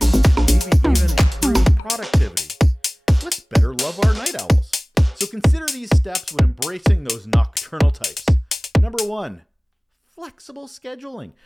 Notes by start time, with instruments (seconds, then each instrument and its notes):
Already playing: analog synth pad G#4 C#5 F5
0.01 fm bass A#1, snare, open hi-hat, percussion blips, shaker
0.13 fm bass G#1, shaker
0.23 kick, snare, tambourine, shaker
0.37 fm bass A#1, snare, percussion blips
0.48 fm bass A#1, open hi-hat, tambourine, shaker
0.61 open hi-hat, shaker
0.72 kick, tambourine, shaker
0.84 fm bass C#2, mid tom
0.95 open hi-hat, tambourine, shaker
1.08 fm bass G#1, shaker
1.19 kick, snare, clap, tambourine, shaker
1.32 closed hi-hat
1.42 fm bass A#1, open hi-hat, mid tom, tambourine, shaker
1.55 fm bass G#1, snare, tambourine, percussion blips, shaker
1.66 kick, tambourine
1.90 open hi-hat, tambourine
2.03 snare
2.14 kick, snare, tambourine
2.37 open hi-hat, tambourine
2.50 open hi-hat
2.61 kick, tambourine
2.84 open hi-hat, tambourine
3.08 kick, snare, tambourine
3.21 closed hi-hat
3.32 open hi-hat, tambourine
3.55 kick, tambourine
3.79 snare, open hi-hat
4.03 kick, snare, tambourine
4.15 snare
4.26 open hi-hat, tambourine
4.39 open hi-hat
4.50 kick, tambourine
4.73 open hi-hat, tambourine
4.97 kick, snare, tambourine
5.21 open hi-hat, tambourine
5.44 kick
5.68 open hi-hat
5.91 kick
6.15 open hi-hat
6.28 open hi-hat
6.39 kick
6.62 open hi-hat
6.86 kick
7.10 open hi-hat
7.33 kick
7.57 open hi-hat
7.80 kick
8.04 open hi-hat
8.17 open hi-hat
8.28 kick
8.51 open hi-hat
8.64 open hi-hat
8.75 kick
8.99 open hi-hat